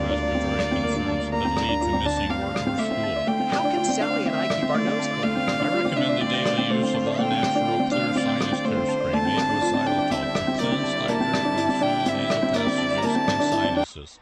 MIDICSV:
0, 0, Header, 1, 7, 480
1, 0, Start_track
1, 0, Key_signature, -1, "minor"
1, 0, Tempo, 487805
1, 107, Time_signature, 4, 2, 24, 8
1, 13619, End_track
2, 0, Start_track
2, 0, Title_t, "Violin"
2, 0, Program_c, 0, 40
2, 0, Note_on_c, 0, 74, 90
2, 1273, Note_off_c, 0, 74, 0
2, 1296, Note_on_c, 0, 82, 102
2, 2021, Note_on_c, 0, 81, 105
2, 2036, Note_off_c, 0, 82, 0
2, 2266, Note_on_c, 0, 77, 88
2, 2281, Note_off_c, 0, 81, 0
2, 2737, Note_on_c, 0, 76, 90
2, 2752, Note_off_c, 0, 77, 0
2, 3221, Note_on_c, 0, 79, 98
2, 3236, Note_off_c, 0, 76, 0
2, 3949, Note_on_c, 0, 77, 96
2, 3963, Note_off_c, 0, 79, 0
2, 4194, Note_on_c, 0, 76, 94
2, 4209, Note_off_c, 0, 77, 0
2, 4668, Note_on_c, 0, 74, 89
2, 4683, Note_off_c, 0, 76, 0
2, 5152, Note_on_c, 0, 77, 101
2, 5167, Note_off_c, 0, 74, 0
2, 5867, Note_on_c, 0, 76, 94
2, 5882, Note_off_c, 0, 77, 0
2, 6107, Note_on_c, 0, 74, 90
2, 6121, Note_off_c, 0, 76, 0
2, 6598, Note_on_c, 0, 72, 90
2, 6612, Note_off_c, 0, 74, 0
2, 7080, Note_on_c, 0, 79, 103
2, 7095, Note_off_c, 0, 72, 0
2, 7789, Note_off_c, 0, 79, 0
2, 7795, Note_on_c, 0, 77, 98
2, 8040, Note_on_c, 0, 74, 92
2, 8054, Note_off_c, 0, 77, 0
2, 8508, Note_on_c, 0, 72, 91
2, 8523, Note_off_c, 0, 74, 0
2, 8991, Note_on_c, 0, 81, 105
2, 9006, Note_off_c, 0, 72, 0
2, 9707, Note_on_c, 0, 79, 104
2, 9722, Note_off_c, 0, 81, 0
2, 9944, Note_on_c, 0, 76, 96
2, 9959, Note_off_c, 0, 79, 0
2, 10414, Note_on_c, 0, 74, 93
2, 10429, Note_off_c, 0, 76, 0
2, 10909, Note_on_c, 0, 81, 106
2, 10924, Note_off_c, 0, 74, 0
2, 11632, Note_on_c, 0, 79, 108
2, 11646, Note_off_c, 0, 81, 0
2, 11887, Note_on_c, 0, 76, 96
2, 11902, Note_off_c, 0, 79, 0
2, 12355, Note_on_c, 0, 74, 96
2, 12370, Note_off_c, 0, 76, 0
2, 12767, Note_on_c, 0, 82, 76
2, 12782, Note_off_c, 0, 74, 0
2, 12839, Note_on_c, 0, 81, 102
2, 12854, Note_off_c, 0, 82, 0
2, 13540, Note_off_c, 0, 81, 0
2, 13546, Note_on_c, 0, 79, 106
2, 13619, Note_off_c, 0, 79, 0
2, 13619, End_track
3, 0, Start_track
3, 0, Title_t, "Synth arpeggio sound"
3, 0, Program_c, 1, 84
3, 105, Note_on_c, 1, 74, 69
3, 183, Note_off_c, 1, 74, 0
3, 225, Note_on_c, 1, 74, 69
3, 278, Note_off_c, 1, 74, 0
3, 341, Note_on_c, 1, 86, 68
3, 396, Note_off_c, 1, 86, 0
3, 463, Note_on_c, 1, 79, 61
3, 496, Note_off_c, 1, 79, 0
3, 586, Note_on_c, 1, 74, 80
3, 638, Note_off_c, 1, 74, 0
3, 701, Note_on_c, 1, 79, 71
3, 755, Note_off_c, 1, 79, 0
3, 822, Note_on_c, 1, 86, 62
3, 876, Note_off_c, 1, 86, 0
3, 1067, Note_on_c, 1, 81, 74
3, 1118, Note_off_c, 1, 81, 0
3, 1178, Note_on_c, 1, 74, 69
3, 1234, Note_off_c, 1, 74, 0
3, 1302, Note_on_c, 1, 74, 66
3, 1356, Note_off_c, 1, 74, 0
3, 1426, Note_on_c, 1, 79, 74
3, 1458, Note_off_c, 1, 79, 0
3, 1536, Note_on_c, 1, 74, 77
3, 1593, Note_off_c, 1, 74, 0
3, 1660, Note_on_c, 1, 74, 93
3, 1695, Note_off_c, 1, 74, 0
3, 1781, Note_on_c, 1, 74, 66
3, 1836, Note_off_c, 1, 74, 0
3, 1899, Note_on_c, 1, 74, 66
3, 1955, Note_off_c, 1, 74, 0
3, 2025, Note_on_c, 1, 74, 79
3, 2103, Note_off_c, 1, 74, 0
3, 2138, Note_on_c, 1, 74, 67
3, 2194, Note_off_c, 1, 74, 0
3, 2261, Note_on_c, 1, 86, 71
3, 2316, Note_off_c, 1, 86, 0
3, 2378, Note_on_c, 1, 79, 71
3, 2414, Note_off_c, 1, 79, 0
3, 2503, Note_on_c, 1, 74, 74
3, 2557, Note_off_c, 1, 74, 0
3, 2627, Note_on_c, 1, 79, 73
3, 2679, Note_off_c, 1, 79, 0
3, 2746, Note_on_c, 1, 86, 67
3, 2798, Note_off_c, 1, 86, 0
3, 2985, Note_on_c, 1, 81, 73
3, 3038, Note_off_c, 1, 81, 0
3, 3110, Note_on_c, 1, 74, 70
3, 3160, Note_off_c, 1, 74, 0
3, 3232, Note_on_c, 1, 74, 69
3, 3281, Note_off_c, 1, 74, 0
3, 3351, Note_on_c, 1, 79, 71
3, 3380, Note_off_c, 1, 79, 0
3, 3466, Note_on_c, 1, 74, 78
3, 3518, Note_off_c, 1, 74, 0
3, 3592, Note_on_c, 1, 74, 94
3, 3621, Note_off_c, 1, 74, 0
3, 3712, Note_on_c, 1, 74, 71
3, 3761, Note_off_c, 1, 74, 0
3, 3839, Note_on_c, 1, 74, 70
3, 3885, Note_off_c, 1, 74, 0
3, 3956, Note_on_c, 1, 74, 80
3, 4029, Note_off_c, 1, 74, 0
3, 4071, Note_on_c, 1, 74, 73
3, 4121, Note_off_c, 1, 74, 0
3, 4190, Note_on_c, 1, 86, 67
3, 4240, Note_off_c, 1, 86, 0
3, 4313, Note_on_c, 1, 79, 68
3, 4341, Note_off_c, 1, 79, 0
3, 4432, Note_on_c, 1, 74, 77
3, 4481, Note_off_c, 1, 74, 0
3, 4550, Note_on_c, 1, 79, 74
3, 4600, Note_off_c, 1, 79, 0
3, 4671, Note_on_c, 1, 86, 68
3, 4721, Note_off_c, 1, 86, 0
3, 4913, Note_on_c, 1, 81, 78
3, 4962, Note_off_c, 1, 81, 0
3, 5028, Note_on_c, 1, 74, 73
3, 5079, Note_off_c, 1, 74, 0
3, 5142, Note_on_c, 1, 74, 64
3, 5196, Note_off_c, 1, 74, 0
3, 5268, Note_on_c, 1, 79, 72
3, 5299, Note_off_c, 1, 79, 0
3, 5387, Note_on_c, 1, 74, 81
3, 5438, Note_off_c, 1, 74, 0
3, 5507, Note_on_c, 1, 74, 92
3, 5538, Note_off_c, 1, 74, 0
3, 5629, Note_on_c, 1, 74, 71
3, 5680, Note_off_c, 1, 74, 0
3, 5754, Note_on_c, 1, 74, 76
3, 5802, Note_off_c, 1, 74, 0
3, 5867, Note_on_c, 1, 74, 77
3, 5944, Note_off_c, 1, 74, 0
3, 5994, Note_on_c, 1, 74, 69
3, 6042, Note_off_c, 1, 74, 0
3, 6108, Note_on_c, 1, 86, 68
3, 6159, Note_off_c, 1, 86, 0
3, 6233, Note_on_c, 1, 79, 70
3, 6261, Note_off_c, 1, 79, 0
3, 6350, Note_on_c, 1, 74, 82
3, 6400, Note_off_c, 1, 74, 0
3, 6469, Note_on_c, 1, 79, 78
3, 6520, Note_off_c, 1, 79, 0
3, 6593, Note_on_c, 1, 86, 66
3, 6642, Note_off_c, 1, 86, 0
3, 6830, Note_on_c, 1, 81, 77
3, 6880, Note_off_c, 1, 81, 0
3, 6952, Note_on_c, 1, 74, 77
3, 7001, Note_off_c, 1, 74, 0
3, 7074, Note_on_c, 1, 74, 70
3, 7122, Note_off_c, 1, 74, 0
3, 7189, Note_on_c, 1, 79, 71
3, 7219, Note_off_c, 1, 79, 0
3, 7312, Note_on_c, 1, 74, 78
3, 7361, Note_off_c, 1, 74, 0
3, 7431, Note_on_c, 1, 74, 95
3, 7460, Note_off_c, 1, 74, 0
3, 7551, Note_on_c, 1, 74, 69
3, 7601, Note_off_c, 1, 74, 0
3, 7671, Note_on_c, 1, 74, 76
3, 7721, Note_off_c, 1, 74, 0
3, 7789, Note_on_c, 1, 74, 82
3, 7866, Note_off_c, 1, 74, 0
3, 7907, Note_on_c, 1, 74, 70
3, 7959, Note_off_c, 1, 74, 0
3, 8033, Note_on_c, 1, 86, 70
3, 8081, Note_off_c, 1, 86, 0
3, 8146, Note_on_c, 1, 79, 75
3, 8177, Note_off_c, 1, 79, 0
3, 8269, Note_on_c, 1, 74, 75
3, 8319, Note_off_c, 1, 74, 0
3, 8389, Note_on_c, 1, 79, 75
3, 8439, Note_off_c, 1, 79, 0
3, 8510, Note_on_c, 1, 86, 67
3, 8560, Note_off_c, 1, 86, 0
3, 8744, Note_on_c, 1, 81, 80
3, 8797, Note_off_c, 1, 81, 0
3, 8860, Note_on_c, 1, 74, 76
3, 8915, Note_off_c, 1, 74, 0
3, 8982, Note_on_c, 1, 74, 66
3, 9036, Note_off_c, 1, 74, 0
3, 9102, Note_on_c, 1, 79, 73
3, 9136, Note_off_c, 1, 79, 0
3, 9215, Note_on_c, 1, 74, 80
3, 9273, Note_off_c, 1, 74, 0
3, 9342, Note_on_c, 1, 74, 101
3, 9376, Note_off_c, 1, 74, 0
3, 9461, Note_on_c, 1, 74, 73
3, 9515, Note_off_c, 1, 74, 0
3, 9580, Note_on_c, 1, 74, 75
3, 9635, Note_off_c, 1, 74, 0
3, 9703, Note_on_c, 1, 74, 75
3, 9782, Note_off_c, 1, 74, 0
3, 9828, Note_on_c, 1, 74, 73
3, 9879, Note_off_c, 1, 74, 0
3, 9939, Note_on_c, 1, 86, 69
3, 9995, Note_off_c, 1, 86, 0
3, 10061, Note_on_c, 1, 79, 73
3, 10095, Note_off_c, 1, 79, 0
3, 10188, Note_on_c, 1, 74, 84
3, 10239, Note_off_c, 1, 74, 0
3, 10304, Note_on_c, 1, 79, 73
3, 10357, Note_off_c, 1, 79, 0
3, 10422, Note_on_c, 1, 86, 68
3, 10476, Note_off_c, 1, 86, 0
3, 10665, Note_on_c, 1, 81, 76
3, 10718, Note_off_c, 1, 81, 0
3, 10782, Note_on_c, 1, 74, 75
3, 10836, Note_off_c, 1, 74, 0
3, 10909, Note_on_c, 1, 74, 66
3, 10959, Note_off_c, 1, 74, 0
3, 11030, Note_on_c, 1, 79, 71
3, 11060, Note_off_c, 1, 79, 0
3, 11150, Note_on_c, 1, 74, 83
3, 11200, Note_off_c, 1, 74, 0
3, 11266, Note_on_c, 1, 74, 96
3, 11298, Note_off_c, 1, 74, 0
3, 11390, Note_on_c, 1, 74, 70
3, 11440, Note_off_c, 1, 74, 0
3, 11510, Note_on_c, 1, 74, 76
3, 11560, Note_off_c, 1, 74, 0
3, 11628, Note_on_c, 1, 74, 75
3, 11705, Note_off_c, 1, 74, 0
3, 11751, Note_on_c, 1, 74, 72
3, 11801, Note_off_c, 1, 74, 0
3, 11869, Note_on_c, 1, 86, 73
3, 11920, Note_off_c, 1, 86, 0
3, 11990, Note_on_c, 1, 79, 77
3, 12019, Note_off_c, 1, 79, 0
3, 12107, Note_on_c, 1, 74, 78
3, 12158, Note_off_c, 1, 74, 0
3, 12225, Note_on_c, 1, 79, 73
3, 12278, Note_off_c, 1, 79, 0
3, 12345, Note_on_c, 1, 86, 72
3, 12398, Note_off_c, 1, 86, 0
3, 12576, Note_on_c, 1, 81, 83
3, 12633, Note_off_c, 1, 81, 0
3, 12703, Note_on_c, 1, 74, 76
3, 12757, Note_off_c, 1, 74, 0
3, 12818, Note_on_c, 1, 74, 70
3, 12874, Note_off_c, 1, 74, 0
3, 12941, Note_on_c, 1, 79, 73
3, 12975, Note_off_c, 1, 79, 0
3, 13062, Note_on_c, 1, 74, 84
3, 13116, Note_off_c, 1, 74, 0
3, 13181, Note_on_c, 1, 74, 107
3, 13215, Note_off_c, 1, 74, 0
3, 13306, Note_on_c, 1, 74, 76
3, 13358, Note_off_c, 1, 74, 0
3, 13428, Note_on_c, 1, 74, 71
3, 13479, Note_off_c, 1, 74, 0
3, 13548, Note_on_c, 1, 74, 79
3, 13619, Note_off_c, 1, 74, 0
3, 13619, End_track
4, 0, Start_track
4, 0, Title_t, "Felt piano"
4, 0, Program_c, 2, 0
4, 102, Note_on_c, 2, 62, 78
4, 268, Note_off_c, 2, 62, 0
4, 342, Note_on_c, 2, 60, 70
4, 508, Note_off_c, 2, 60, 0
4, 709, Note_on_c, 2, 60, 67
4, 790, Note_off_c, 2, 60, 0
4, 824, Note_on_c, 2, 58, 71
4, 907, Note_off_c, 2, 58, 0
4, 944, Note_on_c, 2, 62, 61
4, 1109, Note_off_c, 2, 62, 0
4, 1305, Note_on_c, 2, 58, 68
4, 1388, Note_off_c, 2, 58, 0
4, 1427, Note_on_c, 2, 60, 60
4, 1591, Note_off_c, 2, 60, 0
4, 1670, Note_on_c, 2, 62, 65
4, 1751, Note_off_c, 2, 62, 0
4, 1788, Note_on_c, 2, 65, 64
4, 1870, Note_off_c, 2, 65, 0
4, 1908, Note_on_c, 2, 60, 64
4, 1990, Note_off_c, 2, 60, 0
4, 2023, Note_on_c, 2, 62, 83
4, 2188, Note_off_c, 2, 62, 0
4, 2261, Note_on_c, 2, 60, 68
4, 2427, Note_off_c, 2, 60, 0
4, 2621, Note_on_c, 2, 60, 71
4, 2705, Note_off_c, 2, 60, 0
4, 2733, Note_on_c, 2, 57, 69
4, 2820, Note_off_c, 2, 57, 0
4, 2861, Note_on_c, 2, 60, 64
4, 3027, Note_off_c, 2, 60, 0
4, 3218, Note_on_c, 2, 57, 72
4, 3303, Note_off_c, 2, 57, 0
4, 3340, Note_on_c, 2, 60, 59
4, 3506, Note_off_c, 2, 60, 0
4, 3578, Note_on_c, 2, 62, 66
4, 3663, Note_off_c, 2, 62, 0
4, 3698, Note_on_c, 2, 65, 71
4, 3783, Note_off_c, 2, 65, 0
4, 3821, Note_on_c, 2, 60, 67
4, 3905, Note_off_c, 2, 60, 0
4, 3940, Note_on_c, 2, 62, 86
4, 4107, Note_off_c, 2, 62, 0
4, 4188, Note_on_c, 2, 60, 70
4, 4352, Note_off_c, 2, 60, 0
4, 4550, Note_on_c, 2, 60, 70
4, 4631, Note_off_c, 2, 60, 0
4, 4668, Note_on_c, 2, 57, 75
4, 4750, Note_off_c, 2, 57, 0
4, 4792, Note_on_c, 2, 60, 66
4, 4955, Note_off_c, 2, 60, 0
4, 5152, Note_on_c, 2, 57, 72
4, 5233, Note_off_c, 2, 57, 0
4, 5279, Note_on_c, 2, 60, 64
4, 5439, Note_off_c, 2, 60, 0
4, 5522, Note_on_c, 2, 62, 68
4, 5599, Note_off_c, 2, 62, 0
4, 5644, Note_on_c, 2, 65, 69
4, 5720, Note_off_c, 2, 65, 0
4, 5761, Note_on_c, 2, 60, 70
4, 5838, Note_off_c, 2, 60, 0
4, 5879, Note_on_c, 2, 62, 86
4, 6039, Note_off_c, 2, 62, 0
4, 6118, Note_on_c, 2, 60, 73
4, 6279, Note_off_c, 2, 60, 0
4, 6479, Note_on_c, 2, 60, 76
4, 6557, Note_off_c, 2, 60, 0
4, 6595, Note_on_c, 2, 57, 74
4, 6675, Note_off_c, 2, 57, 0
4, 6719, Note_on_c, 2, 60, 67
4, 6879, Note_off_c, 2, 60, 0
4, 7073, Note_on_c, 2, 57, 75
4, 7153, Note_off_c, 2, 57, 0
4, 7195, Note_on_c, 2, 60, 65
4, 7357, Note_off_c, 2, 60, 0
4, 7434, Note_on_c, 2, 62, 75
4, 7514, Note_off_c, 2, 62, 0
4, 7552, Note_on_c, 2, 65, 72
4, 7632, Note_off_c, 2, 65, 0
4, 7671, Note_on_c, 2, 60, 71
4, 7752, Note_off_c, 2, 60, 0
4, 7786, Note_on_c, 2, 62, 91
4, 7951, Note_off_c, 2, 62, 0
4, 8023, Note_on_c, 2, 60, 71
4, 8188, Note_off_c, 2, 60, 0
4, 8388, Note_on_c, 2, 60, 74
4, 8470, Note_off_c, 2, 60, 0
4, 8506, Note_on_c, 2, 57, 73
4, 8588, Note_off_c, 2, 57, 0
4, 8630, Note_on_c, 2, 60, 71
4, 8793, Note_off_c, 2, 60, 0
4, 8986, Note_on_c, 2, 57, 76
4, 9068, Note_off_c, 2, 57, 0
4, 9109, Note_on_c, 2, 60, 61
4, 9273, Note_off_c, 2, 60, 0
4, 9349, Note_on_c, 2, 62, 70
4, 9430, Note_off_c, 2, 62, 0
4, 9462, Note_on_c, 2, 65, 68
4, 9546, Note_off_c, 2, 65, 0
4, 9589, Note_on_c, 2, 60, 66
4, 9670, Note_off_c, 2, 60, 0
4, 9714, Note_on_c, 2, 62, 84
4, 9876, Note_off_c, 2, 62, 0
4, 9950, Note_on_c, 2, 60, 68
4, 10113, Note_off_c, 2, 60, 0
4, 10311, Note_on_c, 2, 60, 75
4, 10392, Note_off_c, 2, 60, 0
4, 10431, Note_on_c, 2, 58, 76
4, 10512, Note_off_c, 2, 58, 0
4, 10550, Note_on_c, 2, 60, 69
4, 10713, Note_off_c, 2, 60, 0
4, 10908, Note_on_c, 2, 58, 78
4, 10990, Note_off_c, 2, 58, 0
4, 11024, Note_on_c, 2, 60, 67
4, 11189, Note_off_c, 2, 60, 0
4, 11264, Note_on_c, 2, 62, 70
4, 11347, Note_off_c, 2, 62, 0
4, 11378, Note_on_c, 2, 64, 74
4, 11463, Note_off_c, 2, 64, 0
4, 11500, Note_on_c, 2, 60, 71
4, 11584, Note_off_c, 2, 60, 0
4, 11618, Note_on_c, 2, 62, 90
4, 11785, Note_off_c, 2, 62, 0
4, 11867, Note_on_c, 2, 60, 74
4, 12031, Note_off_c, 2, 60, 0
4, 12228, Note_on_c, 2, 60, 75
4, 12310, Note_off_c, 2, 60, 0
4, 12344, Note_on_c, 2, 58, 80
4, 12427, Note_off_c, 2, 58, 0
4, 12464, Note_on_c, 2, 60, 69
4, 12629, Note_off_c, 2, 60, 0
4, 12827, Note_on_c, 2, 58, 80
4, 12909, Note_off_c, 2, 58, 0
4, 12947, Note_on_c, 2, 60, 66
4, 13111, Note_off_c, 2, 60, 0
4, 13186, Note_on_c, 2, 62, 77
4, 13269, Note_off_c, 2, 62, 0
4, 13302, Note_on_c, 2, 64, 76
4, 13386, Note_off_c, 2, 64, 0
4, 13424, Note_on_c, 2, 60, 77
4, 13507, Note_off_c, 2, 60, 0
4, 13542, Note_on_c, 2, 62, 90
4, 13619, Note_off_c, 2, 62, 0
4, 13619, End_track
5, 0, Start_track
5, 0, Title_t, "String quartet"
5, 0, Program_c, 3, 48
5, 0, Note_on_c, 3, 50, 72
5, 0, Note_on_c, 3, 55, 62
5, 0, Note_on_c, 3, 58, 67
5, 0, Note_on_c, 3, 65, 80
5, 1982, Note_off_c, 3, 65, 0
5, 1985, Note_off_c, 3, 50, 0
5, 1985, Note_off_c, 3, 58, 0
5, 1986, Note_off_c, 3, 55, 0
5, 2007, Note_on_c, 3, 57, 72
5, 2009, Note_on_c, 3, 50, 70
5, 2012, Note_on_c, 3, 60, 68
5, 2013, Note_on_c, 3, 65, 88
5, 9658, Note_off_c, 3, 57, 0
5, 9661, Note_off_c, 3, 65, 0
5, 9711, Note_on_c, 3, 55, 73
5, 9714, Note_on_c, 3, 64, 85
5, 13499, Note_off_c, 3, 50, 0
5, 13500, Note_off_c, 3, 60, 0
5, 13512, Note_off_c, 3, 64, 0
5, 13540, Note_on_c, 3, 50, 89
5, 13543, Note_on_c, 3, 65, 92
5, 13546, Note_on_c, 3, 58, 85
5, 13619, Note_off_c, 3, 50, 0
5, 13619, Note_off_c, 3, 55, 0
5, 13619, Note_off_c, 3, 58, 0
5, 13619, Note_off_c, 3, 65, 0
5, 13619, End_track
6, 0, Start_track
6, 0, Title_t, "Double bass section"
6, 0, Program_c, 4, 48
6, 0, Note_on_c, 4, 38, 77
6, 1998, Note_off_c, 4, 38, 0
6, 13619, End_track
7, 0, Start_track
7, 0, Title_t, "Drums"
7, 580, Note_on_c, 9, 37, 70
7, 678, Note_off_c, 9, 37, 0
7, 1542, Note_on_c, 9, 37, 78
7, 1640, Note_off_c, 9, 37, 0
7, 2519, Note_on_c, 9, 37, 88
7, 2618, Note_off_c, 9, 37, 0
7, 3466, Note_on_c, 9, 37, 82
7, 3564, Note_off_c, 9, 37, 0
7, 4429, Note_on_c, 9, 37, 83
7, 4528, Note_off_c, 9, 37, 0
7, 5390, Note_on_c, 9, 37, 88
7, 5489, Note_off_c, 9, 37, 0
7, 6352, Note_on_c, 9, 37, 83
7, 6450, Note_off_c, 9, 37, 0
7, 7311, Note_on_c, 9, 37, 85
7, 7409, Note_off_c, 9, 37, 0
7, 8271, Note_on_c, 9, 37, 80
7, 8370, Note_off_c, 9, 37, 0
7, 9227, Note_on_c, 9, 37, 80
7, 9325, Note_off_c, 9, 37, 0
7, 9951, Note_on_c, 9, 42, 72
7, 10049, Note_off_c, 9, 42, 0
7, 10186, Note_on_c, 9, 37, 85
7, 10284, Note_off_c, 9, 37, 0
7, 10420, Note_on_c, 9, 42, 72
7, 10518, Note_off_c, 9, 42, 0
7, 10902, Note_on_c, 9, 42, 68
7, 11001, Note_off_c, 9, 42, 0
7, 11154, Note_on_c, 9, 37, 83
7, 11253, Note_off_c, 9, 37, 0
7, 11388, Note_on_c, 9, 42, 62
7, 11486, Note_off_c, 9, 42, 0
7, 11861, Note_on_c, 9, 42, 70
7, 11960, Note_off_c, 9, 42, 0
7, 12104, Note_on_c, 9, 37, 78
7, 12203, Note_off_c, 9, 37, 0
7, 12335, Note_on_c, 9, 42, 75
7, 12433, Note_off_c, 9, 42, 0
7, 12813, Note_on_c, 9, 42, 60
7, 12912, Note_off_c, 9, 42, 0
7, 13067, Note_on_c, 9, 37, 89
7, 13165, Note_off_c, 9, 37, 0
7, 13298, Note_on_c, 9, 42, 80
7, 13396, Note_off_c, 9, 42, 0
7, 13619, End_track
0, 0, End_of_file